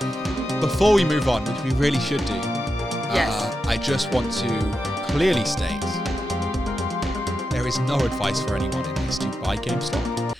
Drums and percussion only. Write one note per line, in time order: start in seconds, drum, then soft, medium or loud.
0.01 closed hi-hat medium
0.13 closed hi-hat soft
0.25 kick loud
0.25 snare loud
0.25 closed hi-hat medium
0.37 closed hi-hat soft
0.49 closed hi-hat medium
0.62 closed hi-hat soft
0.73 kick loud
0.73 closed hi-hat medium
0.86 kick medium
0.86 closed hi-hat soft
0.98 snare soft
0.98 closed hi-hat medium
1.10 closed hi-hat soft
1.22 kick loud
1.22 snare loud
1.22 closed hi-hat medium
1.34 closed hi-hat soft
1.46 closed hi-hat medium
1.58 closed hi-hat soft
1.70 kick loud
1.70 closed hi-hat medium
1.82 closed hi-hat soft
1.94 closed hi-hat medium
2.07 closed hi-hat soft
2.19 kick loud
2.19 snare loud
2.19 closed hi-hat medium
2.31 closed hi-hat soft
2.43 closed hi-hat medium
2.55 closed hi-hat soft
2.67 kick loud
2.67 closed hi-hat medium
2.79 closed hi-hat soft
2.91 closed hi-hat medium
3.03 closed hi-hat soft
3.15 kick loud
3.15 snare loud
3.15 closed hi-hat medium
3.28 closed hi-hat soft
3.40 closed hi-hat medium
3.52 closed hi-hat soft
3.64 kick loud
3.64 closed hi-hat medium
3.76 closed hi-hat soft
3.88 closed hi-hat medium
4.00 closed hi-hat soft
4.12 kick loud
4.12 snare loud
4.12 closed hi-hat medium
4.24 closed hi-hat soft
4.36 closed hi-hat medium
4.49 closed hi-hat soft
4.61 kick loud
4.61 closed hi-hat medium
4.73 kick medium
4.73 closed hi-hat soft
4.85 snare soft
4.85 closed hi-hat medium
4.97 closed hi-hat soft
5.09 kick loud
5.09 snare loud
5.09 closed hi-hat medium
5.21 closed hi-hat soft
5.33 closed hi-hat medium
5.45 closed hi-hat soft
5.57 kick loud
5.57 closed hi-hat medium
5.70 closed hi-hat soft
5.82 closed hi-hat medium
5.94 closed hi-hat soft
6.06 kick loud
6.06 snare loud
6.06 closed hi-hat medium
6.18 closed hi-hat soft
6.30 closed hi-hat medium
6.42 closed hi-hat soft
6.54 kick loud
6.54 closed hi-hat medium
6.66 closed hi-hat soft
6.78 closed hi-hat medium
6.90 closed hi-hat soft
7.03 kick loud
7.03 snare loud
7.03 closed hi-hat medium
7.15 closed hi-hat soft
7.27 closed hi-hat medium
7.39 closed hi-hat soft
7.51 kick loud
7.51 closed hi-hat medium
7.63 closed hi-hat soft
7.75 closed hi-hat medium
7.87 closed hi-hat soft
7.99 kick loud
7.99 snare loud
7.99 closed hi-hat medium
8.12 closed hi-hat soft
8.24 closed hi-hat medium
8.36 closed hi-hat soft
8.48 kick loud
8.48 closed hi-hat medium
8.60 kick medium
8.60 closed hi-hat soft
8.72 snare soft
8.72 closed hi-hat medium
8.84 closed hi-hat soft
8.96 kick loud
8.96 snare loud
8.96 closed hi-hat medium
9.08 closed hi-hat soft
9.21 closed hi-hat medium
9.33 closed hi-hat soft
9.45 kick loud
9.45 closed hi-hat medium
9.57 closed hi-hat soft
9.69 closed hi-hat medium
9.81 closed hi-hat soft
9.93 kick loud
9.93 snare loud
9.93 closed hi-hat medium
10.05 closed hi-hat soft
10.17 closed hi-hat medium
10.29 closed hi-hat soft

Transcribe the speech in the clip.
Mhm. Before we move on, which we really should do, Yes. uh, I just want to clearly state there is no advice for anyone in this to buy GameStop.